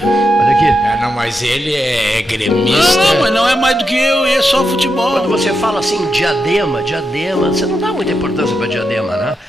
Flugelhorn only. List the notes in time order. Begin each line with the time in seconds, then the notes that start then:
0.04 G#5
2.86 C#5
3.55 F5
3.81 D5
3.89 D#5
4.23 C#5
4.58 B4
4.93 C#5
5.27 A#4
5.47 G#4
8.42 B4
8.70 D#5
8.76 C#5
9.10 D#5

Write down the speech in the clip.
Olha aqui. É, não, mas ele é gremista. Não, não, mas não é mais do que eu, e é só futebol. Quando você fala assim, diadema, diadema, você não dá muita importância para diadema, né?